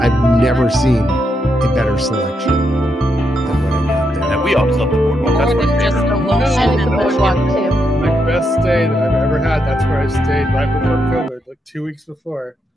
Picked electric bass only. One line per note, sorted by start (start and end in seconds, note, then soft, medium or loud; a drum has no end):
0.04 0.60 C2 medium
0.75 1.16 B1 loud
1.45 2.00 C2 medium
2.49 2.91 D2 loud
3.01 3.43 C2 medium
3.53 4.54 D2 loud
4.58 4.85 C2 medium
4.92 5.20 D2 loud
5.28 5.55 A#1 loud
5.62 6.18 A#1 medium
6.32 6.60 A1 medium
6.66 6.94 D2 loud
7.02 muted picked electric bass stroke medium
7.19 7.33 C2 medium
7.36 7.50 B1 medium
7.71 7.99 G#1 medium
8.06 8.33 A1 loud
8.58 8.72 A1 medium
8.75 9.11 A2 medium
9.10 9.38 C2 medium
9.45 9.73 A1 loud
9.80 10.08 G1 medium
10.15 10.42 E1 loud
10.49 10.77 G#1 medium
10.84 11.12 A1 loud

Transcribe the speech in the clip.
I've never seen a better selection than what I got there. And we always love the boardwalk. More That's my favorite. just a You know- lotion. I like the boardwalk too. My best day that I've ever had. That's where I stayed right before COVID, like two weeks before.